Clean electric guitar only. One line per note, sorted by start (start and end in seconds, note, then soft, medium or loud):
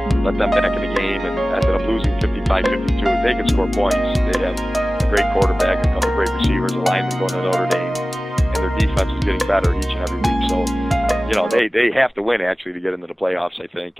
0.00 0.52 A#3 medium
0.00 0.34 C#4 medium
0.00 0.56 G#4 medium
0.00 0.20 C5 medium
0.11 1.79 F#3 medium
0.35 0.76 F4 medium
0.53 0.95 A#3 medium
0.78 1.36 F4 medium
0.95 1.62 A#3 medium
1.20 2.88 G#4 medium
1.38 2.03 F4 medium
1.62 2.22 A#3 medium
1.79 3.94 F#3 medium
2.04 2.45 F4 medium
2.22 2.64 A#3 medium
2.46 3.05 F4 medium
2.64 3.31 A#3 medium
2.89 3.73 G#4 medium
3.06 3.59 F4 medium
3.31 3.48 A#3 medium
3.49 5.17 G#3 medium
3.73 4.15 F#4 medium
3.91 4.33 C4 medium
4.15 4.75 F#4 medium
4.33 4.99 C4 medium
4.58 6.26 A#4 medium
4.75 5.42 F#4 medium
5.00 5.59 C4 medium
5.18 6.54 G#3 medium
5.42 5.84 F#4 medium
5.60 6.01 C4 medium
5.84 6.89 F#4 medium
6.02 6.72 C4 medium
6.26 6.89 A#4 medium
6.44 6.85 C3 medium
6.69 7.28 A#3 medium
6.86 8.54 C3 medium
7.11 7.52 D#4 medium
7.29 7.71 A#3 medium
7.53 8.12 D#4 medium
7.71 8.37 A#3 medium
7.96 9.64 F#4 medium
8.13 8.79 D#4 medium
8.38 8.98 A#3 medium
8.56 10.34 C3 medium
8.80 9.21 D#4 medium
8.98 9.40 A#3 medium
9.22 9.81 D#4 medium
9.40 10.07 A#3 medium
9.65 10.35 F#4 medium
9.83 10.35 D#4 medium
10.07 10.25 A#3 medium
10.25 11.59 A#3 medium
10.49 10.91 G#4 medium
10.67 11.09 C#4 medium
10.92 11.51 G#4 medium
11.09 11.59 C#4 medium
11.52 11.59 G#4 medium